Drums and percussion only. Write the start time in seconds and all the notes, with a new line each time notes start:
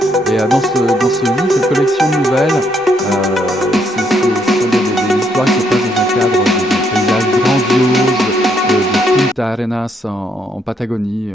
0.01 open hi-hat
0.14 closed hi-hat, shaker
0.26 closed hi-hat, shaker
0.39 closed hi-hat, shaker
0.51 open hi-hat
0.64 closed hi-hat, shaker
0.76 closed hi-hat, shaker
0.88 closed hi-hat, shaker
1.01 open hi-hat
1.13 closed hi-hat, shaker
1.25 closed hi-hat, shaker
1.38 closed hi-hat, shaker
1.50 open hi-hat
1.63 closed hi-hat, shaker
1.75 closed hi-hat, shaker
1.88 closed hi-hat, shaker
2.00 open hi-hat
2.12 closed hi-hat, shaker
2.24 closed hi-hat, shaker
2.37 closed hi-hat, shaker
2.49 open hi-hat
2.62 closed hi-hat, shaker
2.74 closed hi-hat, shaker
2.87 closed hi-hat, shaker
2.99 open hi-hat
3.12 closed hi-hat, shaker
3.24 closed hi-hat, shaker
3.36 closed hi-hat, shaker
3.48 open hi-hat
3.61 closed hi-hat, shaker
3.73 snare, closed hi-hat, shaker
3.86 closed hi-hat, shaker
3.98 open hi-hat
4.11 snare, closed hi-hat, shaker
4.23 closed hi-hat, shaker
4.36 closed hi-hat, shaker
4.48 snare, open hi-hat
4.60 closed hi-hat, shaker
4.72 snare, closed hi-hat, shaker
4.85 closed hi-hat, shaker
4.97 open hi-hat
5.10 closed hi-hat, shaker
5.22 closed hi-hat, shaker
5.35 closed hi-hat, shaker
5.47 snare, open hi-hat
5.60 closed hi-hat, shaker
5.72 snare, closed hi-hat, shaker
5.84 closed hi-hat, shaker
5.96 open hi-hat
6.09 closed hi-hat, shaker
6.21 closed hi-hat, shaker
6.34 closed hi-hat, shaker
6.46 snare, open hi-hat
6.59 closed hi-hat, shaker
6.71 snare, closed hi-hat, shaker
6.84 closed hi-hat, shaker
6.96 open hi-hat
7.08 snare, closed hi-hat, shaker
7.20 closed hi-hat, shaker
7.33 closed hi-hat, shaker
7.45 snare, open hi-hat
7.58 closed hi-hat, shaker
7.70 snare, closed hi-hat, shaker
7.83 closed hi-hat, shaker
7.95 snare, open hi-hat
8.08 closed hi-hat, shaker
8.20 snare, closed hi-hat, shaker
8.32 closed hi-hat, shaker
8.44 snare, open hi-hat
8.57 closed hi-hat, shaker
8.69 snare, closed hi-hat, shaker
8.82 closed hi-hat, shaker
8.94 snare, open hi-hat
9.07 closed hi-hat, shaker
9.19 snare, closed hi-hat, shaker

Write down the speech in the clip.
Et euh, dans ce dans ce livre, cette collection de nouvelles, ce sont des, des, histoires qui se passent dans un cadre de, paysages grandioses, de, Punta Arenas en, en, Patagonie.